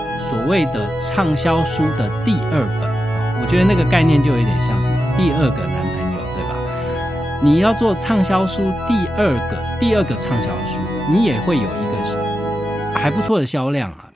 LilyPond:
<<
  \new Staff \with { instrumentName = "Pipe organ" } { \time 3/4 \key e \major \tempo 4 = 109 gis''16 b'16 e''16 gis''16 e''16 gis'16 b'16 e''16 dis''16 e''16 b'16 gis''16 | fis''16 cis''16 fis''16 cis''16 fis''16 fis'16 cis''16 fis''16 e''16 fis''16 cis''16 fis''16 | fis''16 dis''16 b''16 fis''16 b''16 fis'16 dis''16 b''16 a''16 b''16 dis''16 fis''16 | e''16 cis''16 gis''16 e''16 e''16 cis''16 ais''16 e''16 dis''16 b'16 a''16 dis''16 |
e''16 b'16 gis''16 e''16 gis''16 e'16 b'16 gis''16 fis''16 gis''16 b'16 e''16 | e''16 b'16 gis''16 e''16 gis''16 e'16 b'16 gis''16 fis''16 gis''16 b'16 e''16 | dis''16 b'16 a''16 dis''16 a''16 dis'16 b'16 a''16 gis''16 a''16 b'16 dis''16 | e''16 b'16 gis''16 e''16 gis''16 e'16 b'16 gis''16 fis''16 gis''16 b'16 e''16 | }
  \new Staff \with { instrumentName = "Pipe organ" } { \time 3/4 \key e \major << { e,2. | a,16 cis'16 r16 cis'16 r16 cis'16 r16 cis'16 r16 cis'16 r16 cis'16 | b,16 dis'16 r16 dis'16 r16 dis'16 r16 dis'16 r16 dis'16 r16 dis'16 | cis16 cis'16 r16 cis'16 fis,16 cis'16 r16 cis'16 b,16 b16 r16 b16 |
e,16 b16 r16 b16 r16 b16 r16 b16 r16 b16 r16 b16 | e,16 b16 r16 b16 r16 b16 r16 b16 r16 b16 r16 b16 | fis,16 b16 dis'16 b16 r16 b16 dis'16 b16 r16 b16 dis'16 b16 | gis,16 b16 r16 b16 r16 b16 r16 b16 r16 b16 r16 b16 | } \\ { e,,2. | a,,2. | b,,2. | cis,4 fis,,4 b,,4 |
e,,2. | e,,2. | fis,,2. | gis,,2. | } >> }
>>